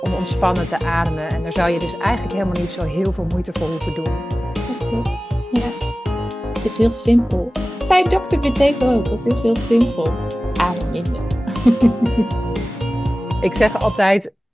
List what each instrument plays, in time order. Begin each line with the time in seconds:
0.06 analog synth bass A#1, grand piano F3 A#3 C#4 F4, clean electric guitar A#4, kick, closed hi-hat, crash
0.31 analog synth bass A#1, kick, closed hi-hat
0.43 analog synth bass A#1
0.56 analog synth bass A#1, clean electric guitar G#4, snare, closed hi-hat
0.80 analog synth bass A#1, clean electric guitar A#4, closed hi-hat
0.93 analog synth bass A#1
1.05 analog synth bass A#1, clean electric guitar G#4, kick, closed hi-hat
1.31 analog synth bass A#1, kick, closed hi-hat
1.55 analog synth bass G#1, grand piano F3 A#3 C#4 F4, clean electric guitar A#4, snare, closed hi-hat
1.81 analog synth bass A#1, clean electric guitar A#4, open hi-hat
2.06 analog synth bass G#1, grand piano F3 G#3 C4 F4, clean electric guitar G#4, kick, closed hi-hat
2.18 analog synth bass G#1
2.31 clean electric guitar A#4, closed hi-hat
2.43 analog synth bass G#1
2.55 analog synth bass G#1, clean electric guitar C5, snare, closed hi-hat
2.80 analog synth bass G#1, closed hi-hat
3.05 kick, closed hi-hat
3.18 analog synth bass G#1
3.31 analog synth bass G#1, kick, closed hi-hat
3.55 analog synth bass G#1, clean electric guitar C5, snare, closed hi-hat
3.80 analog synth bass G#1, clean electric guitar A#4, open hi-hat
4.06 analog synth bass A#1, grand piano F3 A#3 C#4 F4, kick, closed hi-hat
4.31 analog synth bass A#1, kick, closed hi-hat
4.43 analog synth bass A#1
4.55 analog synth bass A#1, clean electric guitar G#4, snare, closed hi-hat
4.80 analog synth bass A#1, clean electric guitar A#4, closed hi-hat
4.93 analog synth bass A#1
5.05 analog synth bass A#1, clean electric guitar G#4, kick, closed hi-hat
5.31 analog synth bass A#1, kick, closed hi-hat
5.56 analog synth bass G#1, clean electric guitar A#4, snare, closed hi-hat
5.81 analog synth bass A#1, clean electric guitar A#4, open hi-hat
6.06 analog synth bass G#1, grand piano G#3 C4 D#4 G#4, clean electric guitar G#4, kick, closed hi-hat
6.18 analog synth bass G#1
6.31 closed hi-hat
6.43 analog synth bass G#1
6.55 analog synth bass G#1, clean electric guitar C5, snare, closed hi-hat
6.81 analog synth bass G#1, kick, open hi-hat
7.05 kick, closed hi-hat
7.18 analog synth bass G#1
7.31 analog synth bass G#1, kick, closed hi-hat
7.56 analog synth bass G#1, grand piano G#3 C4 D#4 G#4, clean electric guitar D#5, snare, closed hi-hat
7.81 analog synth bass G#1, clean electric guitar C#5, closed hi-hat
8.06 analog synth bass A#1, analog synth pad A#2 C#3 F3 C#4 F4, grand piano A#3 C#4 F4 A#4, kick, closed hi-hat
8.31 analog synth bass A#1, kick, closed hi-hat
8.43 analog synth bass A#1, clean electric guitar C#5
8.55 analog synth bass A#1, snare, closed hi-hat
8.80 analog synth bass A#1, clean electric guitar C#5, closed hi-hat
8.93 analog synth bass A#1
9.05 analog synth bass A#1, clean electric guitar A#4, kick, closed hi-hat
9.31 analog synth bass A#1, clean electric guitar C#5, kick, closed hi-hat
9.56 analog synth bass G#1, snare, closed hi-hat
9.81 analog synth bass A#1, clean electric guitar C5, open hi-hat
10.06 analog synth bass G#1, analog synth pad G#2 C3 F3 C4, grand piano G#3 C4 F4 G#4, kick, closed hi-hat
10.18 analog synth bass G#1
10.31 closed hi-hat
10.43 analog synth bass G#1
10.55 analog synth bass G#1, snare, closed hi-hat
10.80 analog synth bass G#1, closed hi-hat
11.05 kick, closed hi-hat
11.18 analog synth bass G#1
11.31 analog synth bass G#1, kick, closed hi-hat
11.56 analog synth bass G#1, clean electric guitar C5, snare, closed hi-hat
11.81 analog synth bass G#1, grand piano G#3 C4 F4 G4, open hi-hat
12.06 analog synth bass A#1, analog synth pad A#2 C#3 C#4, grand piano A#3 C#4 F4 A#4, clean electric guitar A#4, kick, closed hi-hat
12.31 analog synth bass A#1, kick, closed hi-hat
12.43 analog synth bass A#1
12.56 analog synth bass A#1, clean electric guitar G#4, snare, closed hi-hat
12.81 analog synth bass A#1, clean electric guitar A#4, closed hi-hat
12.93 analog synth bass A#1
13.05 analog synth bass A#1, kick, closed hi-hat
13.31 analog synth bass A#1, clean electric guitar A#4, kick, closed hi-hat
13.56 analog synth bass G#1, snare, closed hi-hat
13.81 analog synth bass A#1, clean electric guitar C5, open hi-hat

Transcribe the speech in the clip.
om ontspannen te ademen. En daar zou je dus eigenlijk helemaal niet zo heel veel moeite voor hoeven doen. Dat klopt. Ja. Het is heel simpel. Zij dokter Biteke ook. Het is heel simpel. Adem minder. Ik zeg altijd,